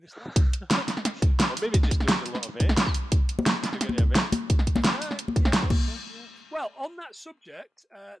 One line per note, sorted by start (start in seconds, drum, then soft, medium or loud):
0.36 kick loud
0.36 closed hi-hat loud
0.53 closed hi-hat medium
0.71 snare loud
0.71 closed hi-hat loud
0.88 snare soft
0.88 open hi-hat medium
0.97 snare soft
1.05 snare soft
1.05 closed hi-hat medium
1.22 kick loud
1.22 closed hi-hat medium
1.40 snare loud
1.40 closed hi-hat loud
1.57 open hi-hat medium
1.74 kick loud
1.74 closed hi-hat loud
1.83 snare soft
1.91 kick medium
1.91 closed hi-hat medium
2.00 snare soft
2.08 snare loud
2.08 closed hi-hat medium
2.26 open hi-hat medium
2.35 snare soft
2.43 closed hi-hat medium
2.60 kick loud
2.60 closed hi-hat medium
2.69 snare medium
2.77 snare loud
2.77 closed hi-hat medium
2.87 kick medium
2.94 open hi-hat medium
3.12 kick loud
3.12 closed hi-hat loud
3.29 closed hi-hat medium
3.39 high conga loud
3.46 snare loud
3.46 closed hi-hat loud
3.64 snare soft
3.64 open hi-hat medium
3.73 snare soft
3.81 snare soft
3.81 closed hi-hat medium
3.89 high conga medium
3.98 kick loud
3.98 closed hi-hat medium
4.15 snare loud
4.15 closed hi-hat medium
4.32 open hi-hat medium
4.32 high conga medium
4.50 kick loud
4.50 closed hi-hat medium
4.59 snare soft
4.67 kick medium
4.67 closed hi-hat medium
4.76 snare soft
4.76 high conga medium
4.84 snare loud
4.84 closed hi-hat medium
5.02 open hi-hat medium
5.11 snare soft
5.19 closed hi-hat medium
5.28 high conga medium
5.36 kick loud
5.36 closed hi-hat medium
5.45 snare medium
5.53 snare loud
5.53 closed hi-hat medium
5.62 kick medium
5.70 kick loud
5.70 crash medium
5.70 high conga medium